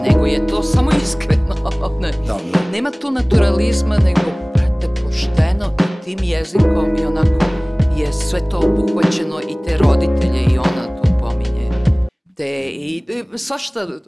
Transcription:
0.00 0.06 G#3 medium
0.00 0.12 C#4 soft
0.00 0.10 F4 soft
0.00 0.11 C5 soft
0.00 0.11 D#5 medium
0.00 0.12 F5 medium
0.00 0.12 G#5 medium
0.00 0.11 A#5 medium
0.06 0.71 E1 loud
0.06 3.28 G#3 medium
0.06 3.30 D#4 medium
0.06 kick loud
0.10 3.31 E4 medium
0.10 closed hi-hat medium
0.15 3.33 B4 medium
0.48 closed hi-hat medium
0.74 1.32 F#1 medium
0.74 kick medium
0.74 closed hi-hat soft
0.91 snare loud
0.91 clap medium
0.91 closed hi-hat medium
1.31 2.32 G#1 medium
1.31 kick medium
1.31 closed hi-hat medium
1.57 closed hi-hat soft
1.71 closed hi-hat medium
2.12 closed hi-hat medium
2.39 closed hi-hat soft
2.54 snare loud
2.54 clap medium
2.54 closed hi-hat medium
2.93 closed hi-hat medium
3.18 3.33 B1 medium
3.18 closed hi-hat medium
3.32 4.11 C#2 loud
3.32 6.53 G#3 medium
3.32 6.54 C#4 medium
3.32 kick loud
3.32 closed hi-hat medium
3.37 6.56 F4 medium
3.37 6.57 C5 medium
3.73 closed hi-hat medium
3.98 kick medium
3.98 closed hi-hat soft
4.16 snare loud
4.16 clap loud
4.16 closed hi-hat medium
4.40 4.46 A#1 soft
4.55 5.57 A#1 loud
4.55 kick medium
4.55 closed hi-hat medium
4.81 closed hi-hat soft
4.96 closed hi-hat medium
5.22 snare soft
5.37 kick medium
5.37 closed hi-hat medium
5.61 5.76 G#1 medium
5.61 closed hi-hat medium
5.79 snare loud
5.79 clap medium
5.79 closed hi-hat medium
6.18 6.41 A#1 medium
6.18 closed hi-hat medium
6.44 closed hi-hat medium
6.55 8.55 G#3 medium
6.55 8.57 D#4 medium
6.59 7.20 E1 loud
6.59 8.58 E4 medium
6.59 kick loud
6.59 closed hi-hat medium
6.64 8.60 B4 medium
6.98 closed hi-hat medium
7.23 7.81 F#1 loud
7.23 kick medium
7.23 closed hi-hat soft
7.41 snare loud
7.41 clap loud
7.41 closed hi-hat medium
7.80 8.81 G#1 loud
7.80 kick medium
7.80 closed hi-hat medium
8.06 closed hi-hat soft
8.21 closed hi-hat medium
8.59 8.68 G3 soft
8.59 9.82 D#4 soft
8.59 9.83 E4 medium
8.59 closed hi-hat medium
8.63 9.78 G#3 medium
8.63 9.84 B4 medium
8.88 closed hi-hat soft
9.03 snare loud
9.03 clap medium
9.03 closed hi-hat medium
9.42 closed hi-hat medium
9.67 9.82 B1 medium
9.67 closed hi-hat medium
9.80 10.60 C#2 loud
9.80 12.09 G#3 medium
9.80 12.09 C#4 medium
9.80 kick loud
9.80 closed hi-hat medium
9.85 12.09 F4 medium
9.85 12.09 C5 medium
10.21 closed hi-hat medium
10.47 kick medium
10.47 closed hi-hat soft
10.64 snare loud
10.64 clap loud
10.64 closed hi-hat medium
10.88 10.95 A#1 soft
11.04 12.05 A#1 loud
11.04 kick medium
11.04 closed hi-hat medium
11.30 closed hi-hat soft
11.45 closed hi-hat medium
11.71 snare soft
11.85 kick medium
11.85 closed hi-hat medium

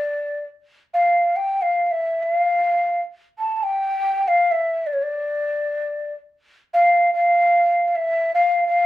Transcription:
0.00 0.45 D5 medium
0.94 1.38 F5 medium
1.36 1.63 G5 medium
1.62 1.86 F5 medium
1.86 1.93 F5 medium
1.91 2.24 E5 medium
2.23 3.00 F5 medium
3.39 3.56 A5 medium
3.56 3.65 A5 medium
3.63 4.29 G5 loud
4.28 4.53 F5 medium
4.51 4.88 E5 medium
4.86 4.95 D5 medium
4.93 5.04 C#5 medium
5.03 6.14 D5 medium
6.74 7.11 F5 medium
7.14 7.88 F5 medium
7.88 7.97 F5 medium
7.96 8.32 E5 medium
8.34 8.65 F5 medium
8.67 8.86 F5 medium

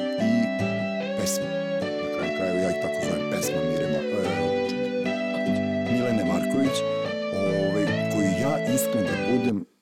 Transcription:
0.00 0.18 C4 soft
0.00 0.18 D4 soft
0.00 0.19 G4 soft
0.00 0.55 D5 medium
0.18 0.59 G3 medium
0.18 0.60 C4 medium
0.18 0.59 D4 medium
0.18 0.58 G4 medium
0.18 0.58 E5 medium
0.59 0.80 A2 medium
0.59 0.80 E3 medium
0.59 0.80 G3 medium
0.59 0.79 C#4 medium
0.59 0.78 G4 medium
0.59 1.02 E5 medium
0.79 1.20 G3 soft
0.79 1.20 C#4 soft
0.79 1.18 G4 soft
1.00 1.77 C#5 medium
1.20 1.40 G3 soft
1.20 1.41 C#4 soft
1.20 1.40 G4 medium
1.41 1.79 E3 medium
1.41 1.80 G3 medium
1.41 1.81 C#4 medium
1.41 1.81 G4 medium
1.80 2.21 D3 medium
1.80 2.21 A3 medium
1.80 2.20 D4 medium
1.80 2.18 F#4 medium
1.80 2.23 D5 loud
2.19 2.60 A3 soft
2.19 2.61 D4 soft
2.19 2.61 F#4 soft
2.23 3.03 E5 loud
2.61 3.02 D3 medium
2.61 3.01 A3 medium
2.61 3.01 D4 medium
2.61 3.00 F#4 medium
3.02 3.41 D3 soft
3.02 3.42 A3 medium
3.02 3.43 D4 medium
3.02 3.43 F#4 medium
3.02 3.41 D5 medium
3.42 3.83 D3 medium
3.42 3.84 A3 soft
3.42 3.84 D4 soft
3.42 3.82 F#4 medium
3.42 4.04 C#5 medium
3.84 4.24 A3 soft
3.84 4.23 D4 soft
3.84 4.24 F#4 medium
4.04 4.26 B4 medium
4.23 4.64 G2 medium
4.23 4.64 D3 medium
4.23 4.64 G3 medium
4.23 4.65 B3 medium
4.23 4.64 D4 medium
4.23 4.63 G4 medium
4.23 5.02 B4 medium
4.65 5.03 G3 soft
4.65 5.04 B3 soft
4.65 5.05 D4 soft
4.65 5.05 G4 medium
5.04 5.45 G3 medium
5.04 5.45 B3 medium
5.04 5.45 D4 medium
5.04 5.44 G4 medium
5.04 5.86 E5 medium
5.46 5.87 G2 soft
5.46 5.86 D3 medium
5.46 5.84 G3 medium
5.46 5.85 B3 medium
5.46 5.85 D4 medium
5.46 5.86 G4 medium
5.85 6.26 G3 medium
5.85 6.26 B3 medium
5.85 6.26 D4 medium
5.85 6.24 G4 medium
5.85 6.65 E5 medium
6.26 6.66 G3 soft
6.26 6.66 B3 soft
6.26 6.66 D4 soft
6.26 6.66 G4 medium
6.65 7.06 A2 medium
6.65 7.07 E3 medium
6.65 7.07 A3 medium
6.65 7.07 C#4 medium
6.65 7.05 A4 medium
6.65 7.05 C#5 medium
7.06 7.46 A3 soft
7.06 7.46 A4 medium
7.06 7.87 D5 medium
7.46 7.87 E3 medium
7.46 7.87 A3 medium
7.46 7.85 A4 medium
7.87 8.28 A2 medium
7.87 8.25 E3 medium
7.87 8.25 A3 medium
7.87 8.26 C#4 medium
7.87 8.27 A4 medium
7.87 8.67 E5 medium
8.26 8.67 E3 medium
8.26 8.67 A3 medium
8.26 8.67 C#4 medium
8.26 8.66 A4 soft
8.67 9.07 A3 soft
8.67 9.07 C#4 medium
8.67 9.08 A4 medium
8.67 9.09 C#5 medium
9.06 9.48 G2 medium
9.06 9.48 D3 medium
9.06 9.48 G3 medium
9.06 9.48 B3 medium
9.06 9.47 D4 medium
9.06 9.46 G4 medium
9.06 9.49 B4 medium

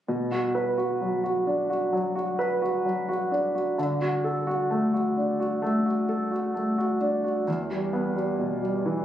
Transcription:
0.08 3.74 B2 soft
0.32 0.76 F#4 soft
0.55 2.36 B4 soft
0.78 1.22 F#4 soft
1.01 1.91 F#3 soft
1.24 1.68 F#4 soft
1.47 3.28 D4 soft
1.70 2.14 F#4 soft
1.92 2.83 F#3 soft
2.15 2.61 F#4 soft
2.39 3.74 B4 soft
2.62 3.07 F#4 soft
2.85 3.75 F#3 soft
3.09 3.53 F#4 soft
3.32 3.77 D4 soft
3.55 3.77 F#4 soft
3.78 7.43 D3 soft
4.01 4.45 F#4 soft
4.24 6.05 A4 soft
4.47 4.92 F#4 soft
4.70 5.61 A3 soft
4.94 5.38 F#4 soft
5.17 6.97 D4 soft
5.40 5.84 F#4 soft
5.62 6.53 A3 soft
5.86 6.30 F#4 soft
6.09 7.43 A4 soft
6.31 6.76 F#4 soft
6.54 7.44 A3 soft
6.78 7.23 F#4 soft
7.01 7.46 D4 soft
7.24 7.47 F#4 soft
7.48 9.04 E2 soft
7.70 8.14 G3 soft
7.93 9.04 B3 soft
8.16 8.60 G3 soft
8.39 9.04 B2 soft
8.62 9.04 G3 soft
8.86 9.04 E3 soft

